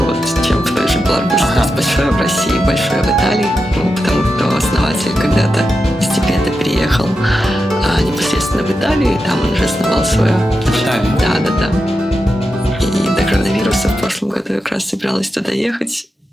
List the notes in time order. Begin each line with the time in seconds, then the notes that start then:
Already playing: B4
0.00 E3 B3 D4 E4 G4 B4 D5
0.13 cross-stick
0.23 E4 G4 B4 D5, closed hi-hat
0.36 B3 D4 E4 G4 B4 D5, kick, cross-stick
0.51 B2, kick, closed hi-hat
0.65 B3 D4 G4 B4 D5, cross-stick
0.77 E4 G4 B4 D5 E5, closed hi-hat
0.89 E3 A#3 C#4 G4 B4 D5 F#5, kick
1.03 F#2 F#3 E4 A#4 C#5 E5 F#5, kick, cross-stick, closed hi-hat
1.30 E4 A#4 C#5 F#5 G#5, cross-stick, closed hi-hat
1.42 E3 A#3 C#4 A#4 C#5 E5 F#5, kick
1.57 C#3, kick, cross-stick, closed hi-hat
1.72 C#3 E3 A#3 C#4 A#4 C#5 F#5, closed hi-hat
1.83 E4 A#4 C#5 F#5, closed hi-hat
1.95 E3 A#3 C#4 A#4 C#5 F#5, kick, cross-stick
2.10 F#2 E3 F#3 A#3 C#4 E4 A#4 C#5 F#5, kick, closed hi-hat
2.25 cross-stick
2.37 E4 A#4 C#5 E5 F#5, closed hi-hat
2.48 E3 A#3 C#4 E4 A#4 C#5 E5 F#5, kick, cross-stick
2.64 C#3, kick, closed hi-hat
2.77 E3 A#3 C#4 A#4 C#5 F#5, cross-stick
2.89 E4 A#4 C#5 F#5, closed hi-hat
3.01 C3 F#3 A3 D4 A#4 C#5 F#5 G#5, kick
3.17 B2 D4 A4 B4 D5 F#5, kick, cross-stick, closed hi-hat
3.43 D4 A4 B4 D5 A5, cross-stick, closed hi-hat
3.55 F#3 A3 D4 A4 B4 D5 F#5, kick
3.70 F#2 F#3, kick, cross-stick, closed hi-hat
3.84 F#3 A3 D4 A4 B4 D5, closed hi-hat
3.96 D4 A4 B4 D5, closed hi-hat
4.08 F#3 A3 D4 A4 B4 D5, kick, cross-stick
4.23 B2 F#3 A3 D4 A4 B4 D5, kick, closed hi-hat
4.38 cross-stick
4.50 D4 A4 B4 C5 D5, closed hi-hat
4.62 F#3 A3 D4 A4 B4 C5 D5, kick, cross-stick, closed hi-hat
4.77 F#2 F#3, kick, closed hi-hat
4.91 F#3 A3 D4 A4 B4 D5, cross-stick
5.03 D4 A4 B4 D5, closed hi-hat
5.14 B2 G3 C4 E4 A4 B4 D5 E5, kick
5.31 A2 G4 C5 E5 A5, kick, cross-stick, closed hi-hat
5.57 G3 C4 E4 G4 C5 E5 A5, cross-stick, closed hi-hat
5.69 C5 E5 A5, kick
5.84 E3, kick, cross-stick, closed hi-hat
5.98 C3 G3 C4 E4 C5 E5 A5, closed hi-hat
6.10 G4 C5 E5 A5, closed hi-hat
6.22 F#4 C5 E5 A5, kick, cross-stick
6.37 D3 C4 F#4 A4 B4 C5 D5, kick, closed hi-hat
6.51 cross-stick
6.63 F#4 A4 C5 D5, closed hi-hat
6.75 C4 F#4 A4 B4 C5 D5, kick, cross-stick
6.90 A2 B2, kick, closed hi-hat
7.04 C4 F#4 A4 B4 C5 D5, cross-stick
7.16 A2 C4 F#4 A4 B4 C5 D5, closed hi-hat
7.28 D4 F#4 A4 B4 C5 D5, kick
7.43 G2 G3 F#4 G4 B4 D5, kick, closed hi-hat
7.58 cross-stick, closed hi-hat
7.70 D4 F#4 G4 A4 B4 D5, closed hi-hat
7.82 G4 B4 D5, kick, cross-stick, closed hi-hat
7.97 D3 B4, kick, closed hi-hat
8.11 D4 F#4 G4 B4 D5, cross-stick
8.23 F#4 G4 B4 D5, closed hi-hat
8.35 G4 B4 D5, kick, cross-stick
8.51 G2 G3 D4 F#4 G4 B4 D5, kick, closed hi-hat
8.65 cross-stick
8.76 D4 F#4 G4 B4 D5, closed hi-hat
8.89 D4 F#4 G4 B4 D5, kick, cross-stick
9.04 D3 A4, kick, closed hi-hat
9.18 G2 G4 B4 D5, cross-stick, closed hi-hat
9.30 D4 F#4 G4 B4 D5, closed hi-hat
9.43 G4 B4 D5, kick, cross-stick, closed hi-hat
9.58 F#2 F#3 C4 E4 A4 C5 F#5, kick, closed hi-hat
9.72 cross-stick
9.84 C4 E4 A4 C5 E5 F#5, closed hi-hat
9.97 A4 C5 F#5, kick, cross-stick
10.12 A2 F#3, kick, closed hi-hat
10.26 C4 E4 A4 C5 F#5, cross-stick
10.38 E4 A4 C5 F#5, closed hi-hat
10.50 A4 C5 F#5, kick, cross-stick, closed hi-hat
10.65 B2 A3 C4 D#4 A4 B4 D#5, kick, closed hi-hat
10.79 cross-stick, closed hi-hat
10.91 D#4 A4 B4 D#5 E5, closed hi-hat
11.03 A3 C4 D#4 A4 B4 D#5, kick, cross-stick
11.18 F#3 F#5, kick, closed hi-hat
11.32 D#3 A4 B4 D#5, cross-stick
11.44 A3 C4 D#4 A4 B4 D#5, closed hi-hat
11.57 A4 B4 D#5, kick, cross-stick, closed hi-hat
11.72 E3 G3 D4 F#4 G4 B4 E5, kick, closed hi-hat
11.86 cross-stick, closed hi-hat
11.98 D4 G4 B4 E5, closed hi-hat
12.11 G3 D4 F#4 G4 B4 E5, kick, cross-stick, closed hi-hat
12.26 B2, kick, closed hi-hat
12.40 G4 B4 E5, cross-stick
12.52 G3 D4 F#4 G4 B4 E5, closed hi-hat
12.64 G4 B4 E5, kick, cross-stick
12.79 E3 G3 D4 F#4 G4 B4 E5, kick, closed hi-hat
12.94 D5, cross-stick
13.06 D4 G4 B4 E5, closed hi-hat
13.18 G3 D4 F#4 G4 B4 E5 F#5, kick, cross-stick
13.33 B2 G5, kick, closed hi-hat
13.47 C3 G4 B4 E5, cross-stick, closed hi-hat
13.59 G3 D4 F#4 G4 B4 D5 E5, closed hi-hat
13.71 G4 B4 E5 F#5, kick, cross-stick, closed hi-hat
13.87 B2 A3 D4 F4 A4 B4 F5, kick, closed hi-hat
14.01 E5, cross-stick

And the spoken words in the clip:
вот, чем в той же Беларуси. Ага. То есть большое в России, большое в Италии. Почему? Потому что основатель когда-то из Тибета переехал а, непосредственно в Италию, и там он уже основал свое... В Италии? Да, да, да. И до коронавируса в прошлом году я как раз собиралась туда ехать.